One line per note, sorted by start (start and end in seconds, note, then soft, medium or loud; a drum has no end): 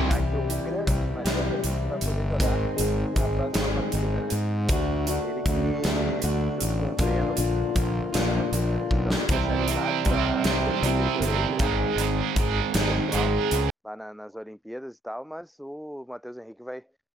0.00 0.12 C3 medium
0.00 0.11 E3 medium
0.00 0.11 G3 medium
0.00 0.11 C4 medium
0.09 0.58 C2 medium
0.09 0.86 C3 loud
0.09 0.85 E3 loud
0.09 0.51 G3 medium
0.09 0.49 E4 medium
0.09 0.47 G4 loud
0.09 kick loud
0.09 closed hi-hat medium
0.48 0.87 G3 medium
0.48 0.88 E4 medium
0.48 0.89 G4 medium
0.48 closed hi-hat medium
0.87 1.11 C2 medium
0.87 1.27 E3 medium
0.87 1.26 G3 medium
0.87 1.25 E4 medium
0.87 1.23 G4 medium
0.87 kick medium
0.87 closed hi-hat medium
1.25 1.49 C2 medium
1.25 2.03 C3 medium
1.25 1.61 E3 medium
1.25 1.62 G3 medium
1.25 1.63 E4 medium
1.25 1.65 G4 medium
1.25 snare medium
1.25 closed hi-hat medium
1.62 1.88 C2 medium
1.62 2.37 E3 medium
1.62 2.38 G3 medium
1.62 2.38 E4 medium
1.62 2.39 G4 medium
1.62 closed hi-hat medium
2.01 2.40 G1 medium
2.01 closed hi-hat medium
2.39 2.64 G#1 medium
2.39 3.16 G#2 medium
2.39 3.17 D#3 medium
2.39 2.79 G#3 medium
2.39 2.78 C4 medium
2.39 2.77 D#4 loud
2.39 2.76 G#4 loud
2.39 kick medium
2.39 closed hi-hat medium
2.77 3.03 G#1 medium
2.77 3.14 G#3 medium
2.77 3.15 C4 medium
2.77 3.17 D#4 medium
2.77 3.17 G#4 medium
2.77 closed hi-hat medium
3.15 3.40 G#1 medium
3.15 3.54 G#3 medium
3.15 3.54 C4 medium
3.15 3.53 D#4 medium
3.15 3.52 G#4 medium
3.15 kick medium
3.15 closed hi-hat medium
3.54 3.79 G#1 medium
3.54 4.33 G#2 medium
3.54 4.32 D#3 medium
3.54 3.91 G#3 medium
3.54 3.92 C4 medium
3.54 3.94 D#4 medium
3.54 3.95 G#4 medium
3.54 snare loud
3.54 closed hi-hat medium
3.92 4.17 G#1 loud
3.92 4.67 G#3 medium
3.92 4.68 C4 medium
3.92 4.68 D#4 medium
3.92 closed hi-hat medium
3.96 4.69 G#4 medium
4.30 4.69 G#2 medium
4.30 closed hi-hat medium
4.68 5.17 D2 medium
4.68 5.44 D3 medium
4.68 5.10 A3 medium
4.68 5.09 D4 medium
4.68 5.06 F#4 loud
4.68 kick medium
4.68 closed hi-hat medium
5.07 5.47 D4 medium
5.07 5.47 F#4 medium
5.07 closed hi-hat medium
5.11 5.45 A3 medium
5.45 5.70 D2 medium
5.45 5.85 D3 medium
5.45 5.84 A3 medium
5.45 5.83 D4 medium
5.45 5.82 F#4 medium
5.45 kick medium
5.45 closed hi-hat medium
5.83 6.08 D2 medium
5.83 6.19 D3 medium
5.83 6.21 A3 medium
5.83 6.22 D4 medium
5.83 6.23 F#4 medium
5.83 snare medium
5.83 closed hi-hat medium
6.20 6.47 D2 medium
6.20 6.96 D3 medium
6.20 6.97 A3 medium
6.20 6.97 D4 medium
6.20 6.98 F#4 medium
6.20 closed hi-hat medium
6.60 6.85 A1 medium
6.60 closed hi-hat medium
6.97 7.23 A#1 medium
6.97 7.75 A#2 medium
6.97 7.73 D3 loud
6.97 7.38 A#3 medium
6.97 7.37 D4 loud
6.97 7.34 F4 loud
6.97 kick loud
6.97 closed hi-hat medium
7.36 7.62 A#1 medium
7.36 7.75 A#3 medium
7.36 7.76 D4 medium
7.36 7.76 F4 medium
7.36 closed hi-hat medium
7.74 7.99 A#1 medium
7.74 8.15 D3 medium
7.74 8.14 A#3 medium
7.74 8.13 D4 medium
7.74 8.11 F4 medium
7.74 kick medium
7.74 closed hi-hat medium
8.13 8.38 A#1 medium
8.13 8.92 A#2 medium
8.13 8.50 D3 medium
8.13 8.51 A#3 medium
8.13 8.52 D4 medium
8.13 8.54 F4 medium
8.13 snare medium
8.13 closed hi-hat medium
8.51 8.76 A#1 medium
8.51 9.27 D3 medium
8.51 9.27 A#3 medium
8.51 9.28 D4 medium
8.51 9.28 F4 medium
8.51 closed hi-hat medium
8.91 9.15 B1 medium
8.91 kick medium
9.10 snare medium
9.29 9.76 C2 medium
9.29 10.06 C3 medium
9.29 10.04 E3 medium
9.29 9.70 G3 medium
9.29 9.69 C4 loud
9.29 9.66 E4 loud
9.29 kick loud
9.29 closed hi-hat medium
9.67 10.07 C3 medium
9.67 10.06 G3 medium
9.67 10.08 C4 medium
9.67 10.08 E4 medium
9.67 closed hi-hat medium
10.05 10.30 C2 medium
10.05 10.46 C3 medium
10.05 10.45 E3 medium
10.05 10.45 G3 medium
10.05 10.44 C4 medium
10.05 kick medium
10.05 closed hi-hat medium
10.09 10.42 E4 medium
10.44 10.68 C2 medium
10.44 10.81 E3 medium
10.44 10.82 G3 medium
10.44 10.84 C4 medium
10.44 10.85 E4 medium
10.44 snare loud
10.44 closed hi-hat medium
10.48 11.23 C3 medium
10.82 11.06 C2 loud
10.82 11.22 C3 medium
10.82 11.57 E3 medium
10.82 11.58 G3 medium
10.82 11.58 C4 medium
10.82 11.59 E4 medium
10.82 closed hi-hat medium
11.20 11.44 G1 medium
11.20 11.58 C3 medium
11.20 11.58 G3 medium
11.20 closed hi-hat medium
11.24 11.59 C4 medium
11.59 11.83 G#1 medium
11.59 12.36 G#2 medium
11.59 12.36 D#3 medium
11.59 12.00 G#3 loud
11.59 11.99 C4 medium
11.59 11.98 D#4 loud
11.59 11.96 G#4 loud
11.59 kick loud
11.59 closed hi-hat medium
11.96 12.20 G#1 medium
11.96 12.37 G#2 medium
11.96 12.37 D#4 medium
11.96 12.38 G#4 medium
11.96 closed hi-hat medium
12.00 12.37 D#3 medium
12.00 12.34 G#3 medium
12.00 12.36 C4 medium
12.35 12.60 G#1 medium
12.35 12.75 G#2 medium
12.35 12.76 D#3 medium
12.35 12.75 G#3 medium
12.35 12.75 C4 medium
12.35 12.74 D#4 medium
12.35 12.73 G#4 medium
12.35 kick medium
12.35 closed hi-hat medium
12.74 12.98 G#1 medium
12.74 13.53 G#2 medium
12.74 13.53 D#3 medium
12.74 13.11 G#3 medium
12.74 13.13 C4 medium
12.74 13.14 D#4 medium
12.74 13.15 G#4 medium
12.74 snare loud
12.74 closed hi-hat medium
13.12 13.37 G#1 medium
13.12 13.53 G#2 medium
13.12 13.70 G#3 medium
13.12 13.70 C4 medium
13.12 13.70 D#4 medium
13.12 13.70 G#4 medium
13.12 closed hi-hat medium
13.16 13.53 D#3 medium
13.16 13.54 G#3 medium
13.51 13.70 C#2 medium
13.51 13.70 G#2 medium
13.51 13.70 D#3 medium
13.51 13.70 G#3 medium
13.51 closed hi-hat medium